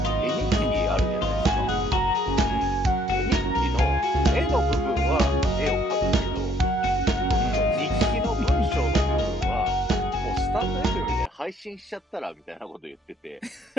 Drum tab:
RD |x-x-x-x-|x-x-x-x-|x-x-x-x-|x-x-x-x-|
HH |popopopo|popopopo|popopopo|popopopo|
SD |--o---o-|--o---o-|--o---o-|--o---o-|
BD |--o-o-o-|o-o-o-o-|o-o-o-oo|--o-o-oo|

RD |x-x-x-x-|--------|
HH |popopopo|xoxoxoxo|
SD |--o---o-|--o---o-|
BD |--o-o-o-|o-o-o-o-|